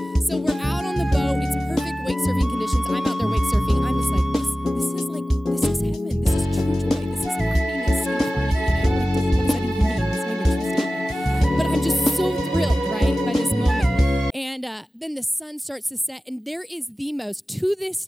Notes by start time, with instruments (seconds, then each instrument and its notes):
Already playing: reed electric piano F#3 C#4 E4 G#4 A4, flute B5
0.15 kick, closed hi-hat
0.31 reed electric piano F#3 C#4 E4 A4, snare, closed hi-hat
0.47 flute G#5, muted fingered electric bass stroke, snare, closed hi-hat
0.64 fingered electric bass C#2, closed hi-hat
0.79 closed hi-hat
0.96 fingered electric bass C#2, closed hi-hat
1.11 fingered electric bass D2, reed electric piano F#3 C#4 D4 A4, flute F#5, kick, closed hi-hat
1.28 closed hi-hat
1.45 closed hi-hat
1.60 closed hi-hat
1.77 flute A5, snare, closed hi-hat
2.08 reed electric piano F#3 C#4 D4 A4, flute B5, muted fingered electric bass stroke, closed hi-hat
2.25 fingered electric bass F#2, closed hi-hat
2.40 flute C#6, kick, closed hi-hat
2.73 kick, closed hi-hat
2.89 reed electric piano F#3 C#4 D4 A4, closed hi-hat
3.05 muted fingered electric bass stroke, snare, closed hi-hat
3.21 fingered electric bass A2
3.37 kick, closed hi-hat
3.53 fingered electric bass B1, kick, closed hi-hat
3.68 fingered electric bass C#2, reed electric piano F3 B3 C#4 G#4, kick, closed hi-hat
4.03 closed hi-hat
4.17 kick, closed hi-hat
4.34 snare, closed hi-hat
4.65 reed electric piano F3 B3 C#4 G#4, closed hi-hat
4.82 closed hi-hat
4.98 closed hi-hat
5.13 closed hi-hat
5.30 kick, closed hi-hat
5.45 reed electric piano F3 B3 C#4 G#4, closed hi-hat
5.62 fingered electric bass F#1, reed electric piano F#3 A3 E4 G#4, snare, closed hi-hat
5.79 fingered electric bass A1
5.94 closed hi-hat
6.11 fingered electric bass E1, closed hi-hat
6.25 fingered electric bass F#1, reed electric piano F#3 C#4 E4 A4, string section F#3 E4 A4, violin section A4 A5, kick, crash
6.58 reed electric piano F#3 C#4 E4 A4, closed hi-hat
6.74 closed hi-hat
6.91 snare, closed hi-hat
7.22 flute F#5, muted fingered electric bass stroke, closed hi-hat
7.39 fingered electric bass A1, flute E5, closed hi-hat
7.55 kick, closed hi-hat
7.87 reed electric piano F#3 C#4 E4 A4, kick, closed hi-hat
8.03 flute C#5, closed hi-hat
8.19 muted fingered electric bass stroke, snare, closed hi-hat
8.37 fingered electric bass C#2
8.51 flute E5, kick, closed hi-hat
8.68 fingered electric bass E1, kick, closed hi-hat
8.83 fingered electric bass F#1, reed electric piano F#3 C#4 E4 A4, string section F#4, flute F#5, kick, closed hi-hat
9.00 closed hi-hat
9.15 reed electric piano F#3 C#4 E4 A4, closed hi-hat
9.32 kick, closed hi-hat
9.49 snare, closed hi-hat
9.80 flute E5, muted fingered electric bass stroke, kick, open hi-hat
9.97 fingered electric bass A1, flute C#5, closed hi-hat
10.13 closed hi-hat
10.28 closed hi-hat
10.45 reed electric piano F#3 C#4 E4 A4, kick, snare, closed hi-hat
10.60 flute E5, closed hi-hat
10.77 snare, closed hi-hat
11.09 flute F#5, muted fingered electric bass stroke, closed hi-hat
11.26 fingered electric bass C#2, closed hi-hat
11.41 fingered electric bass D2, string section D3 C#5, reed electric piano F#3 C#4 D4 A4, violin section B4 B5, flute B5, kick, closed hi-hat
11.58 closed hi-hat
11.73 reed electric piano F#3 C#4 D4 A4, closed hi-hat
11.90 closed hi-hat
12.06 snare, closed hi-hat
12.38 muted fingered electric bass stroke, closed hi-hat
12.54 fingered electric bass F#2, closed hi-hat
12.70 kick, closed hi-hat
12.85 closed hi-hat
13.01 reed electric piano F#3 C#4 D4 A4, kick, closed hi-hat
13.17 closed hi-hat
13.34 muted fingered electric bass stroke, snare, closed hi-hat
13.51 fingered electric bass A2
13.65 flute A5, kick, closed hi-hat
13.82 fingered electric bass B1, flute F5, kick, closed hi-hat
13.98 fingered electric bass C#2, string section C#3 B3 F4, reed electric piano G#3 C#4 F4 B4, violin section C#5 C#6, kick, closed hi-hat